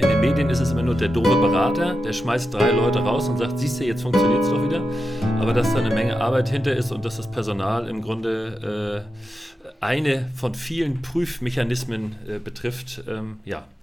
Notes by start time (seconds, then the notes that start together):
0.02 E2 C#5
1.24 G#3 D4 B4
2.60 B2 G#4
4.13 G#3 D4 B4
5.22 A2
5.49 C#4
5.64 E4
5.77 A4
5.91 C#5